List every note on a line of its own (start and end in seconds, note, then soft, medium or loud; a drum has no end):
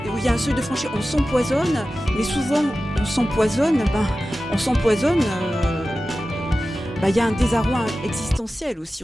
0.00 0.26 E2 medium
0.00 0.27 B2 soft
0.00 0.26 E3 medium
0.00 1.41 F#3 soft
0.00 0.32 D4 medium
0.05 0.27 A1 medium
0.05 0.27 G4 soft
0.05 0.17 B4 medium
0.17 0.29 G4 medium
0.17 floor tom medium
0.28 2.07 D2 medium
0.28 0.50 D2 medium
0.28 0.73 E4 medium
0.28 0.50 D5 medium
0.28 kick medium
0.28 floor tom medium
0.40 floor tom medium
0.50 0.96 B3 medium
0.50 0.61 B4 medium
0.50 kick medium
0.50 floor tom medium
0.61 0.84 C#5 medium
0.61 floor tom medium
0.61 mid tom medium
0.73 2.51 D3 medium
0.73 1.16 E4 soft
0.73 snare medium
0.85 0.96 B4 medium
0.95 1.37 D2 medium
0.95 1.63 B3 medium
0.95 1.17 D5 medium
0.95 floor tom medium
0.95 mid tom medium
1.18 1.85 E4 medium
1.18 1.28 C#5 medium
1.18 kick loud
1.18 floor tom medium
1.29 1.51 D5 medium
1.39 1.50 A1 medium
1.39 2.07 A2 soft
1.39 3.19 F#3 soft
1.39 mid tom medium
1.51 1.72 D2 medium
1.51 1.63 A4 medium
1.51 floor tom medium
1.62 2.30 B3 medium
1.62 1.85 C#5 medium
1.62 snare medium
1.62 floor tom medium
1.62 mid tom medium
1.75 floor tom medium
1.85 1.96 A1 medium
1.85 2.05 E4 soft
1.85 1.96 B4 medium
1.96 2.06 E5 medium
1.96 floor tom medium
2.06 2.29 G1 medium
2.06 3.83 G2 medium
2.06 2.52 F#4 medium
2.06 2.29 D5 medium
2.06 kick loud
2.06 floor tom medium
2.30 2.74 A3 soft
2.30 2.41 G5 medium
2.30 floor tom medium
2.41 2.63 F#5 medium
2.41 floor tom medium
2.52 3.19 D3 medium
2.52 2.95 A4 medium
2.52 snare medium
2.63 2.72 D5 medium
2.73 3.15 G1 medium
2.73 3.42 A3 medium
2.73 2.96 D5 medium
2.73 floor tom medium
2.73 mid tom medium
2.96 3.63 A4 medium
2.96 3.07 F#5 medium
2.96 kick medium
2.96 floor tom medium
3.08 3.30 D5 medium
3.19 3.29 G1 medium
3.19 3.84 D3 medium
3.19 5.01 F#3 soft
3.19 mid tom medium
3.30 3.41 B4 medium
3.30 floor tom medium
3.41 3.52 F#1 medium
3.41 3.87 A3 medium
3.41 3.62 A4 medium
3.41 floor tom medium
3.41 mid tom medium
3.53 floor tom medium
3.62 3.84 G2 medium
3.62 3.87 F#4 medium
3.62 3.74 B4 medium
3.74 3.85 G4 medium
3.74 floor tom medium
3.85 4.07 C2 medium
3.85 4.30 C3 medium
3.85 4.31 D4 medium
3.85 4.07 D5 medium
3.85 kick medium
3.85 floor tom medium
3.99 floor tom medium
4.06 4.18 A3 soft
4.06 4.17 B4 medium
4.06 kick medium
4.06 floor tom medium
4.17 4.51 B3 soft
4.17 4.40 C5 medium
4.17 floor tom medium
4.17 mid tom medium
4.30 5.90 E3 soft
4.30 4.75 E4 soft
4.30 snare medium
4.40 4.52 B4 medium
4.51 4.94 C2 medium
4.51 4.63 A3 medium
4.51 4.73 D5 medium
4.51 floor tom medium
4.51 mid tom medium
4.63 5.19 B3 soft
4.74 5.41 D4 medium
4.74 4.85 C5 medium
4.74 kick medium
4.74 floor tom medium
4.85 5.08 D5 medium
4.97 5.07 G2 medium
4.97 5.61 G2 soft
4.97 mid tom medium
5.07 5.29 C2 medium
5.07 5.19 A4 medium
5.07 floor tom medium
5.17 5.32 A3 medium
5.17 5.40 C5 medium
5.17 snare medium
5.17 floor tom medium
5.17 mid tom medium
5.31 5.64 B3 soft
5.31 floor tom medium
5.40 5.52 A2 medium
5.40 5.64 D4 soft
5.40 5.52 B4 medium
5.53 5.60 E5 medium
5.53 floor tom medium
5.62 6.97 E2 medium
5.62 5.84 E2 loud
5.62 6.09 G4 medium
5.62 5.84 E5 medium
5.62 kick medium
5.62 floor tom medium
5.85 6.31 D4 soft
5.85 5.95 G5 medium
5.85 floor tom medium
5.96 6.19 F#5 medium
5.96 floor tom medium
6.08 7.39 E3 medium
6.08 6.53 A4 medium
6.08 snare medium
6.19 6.28 D5 medium
6.29 6.72 E2 medium
6.29 7.46 D4 medium
6.29 6.52 D5 medium
6.29 floor tom medium
6.29 mid tom medium
6.51 6.63 F#5 medium
6.51 kick loud
6.51 floor tom medium
6.63 6.85 D5 medium
6.75 6.85 E2 medium
6.75 7.39 B2 medium
6.75 8.37 F#3 soft
6.75 mid tom medium
6.85 6.95 B4 medium
6.85 floor tom medium
6.96 7.08 D2 medium
6.96 7.20 F#2 medium
6.96 7.19 A4 medium
6.96 floor tom medium
6.96 mid tom medium
7.07 floor tom medium
7.19 7.40 E2 medium
7.19 7.42 E2 medium
7.19 7.30 B4 medium
7.30 7.42 G4 medium
7.30 floor tom medium
7.41 7.63 D2 medium
7.41 8.37 D2 medium
7.41 7.87 E4 medium
7.41 7.64 D5 medium
7.41 kick medium
7.41 floor tom medium
7.53 floor tom medium
7.64 8.11 B3 medium
7.64 7.75 B4 medium
7.64 kick medium
7.64 floor tom medium
7.75 7.98 C#5 medium
7.75 floor tom medium
7.75 mid tom medium
7.87 8.37 D3 medium
7.87 8.32 E4 soft
7.87 snare medium
7.98 8.09 B4 medium
8.08 8.37 D2 medium
8.08 8.37 B3 medium
8.08 8.31 D5 medium
8.08 floor tom medium
8.08 mid tom medium
8.31 8.37 E4 medium
8.31 8.37 C#5 medium
8.31 kick loud
8.31 floor tom medium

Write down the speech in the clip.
Euh, il y a un seuil de franchi. On s'empoisonne, mais souvent on s'empoisonne. Ben, on s'empoisonne. Euh, ben, il y a un désarroi existentiel aussi.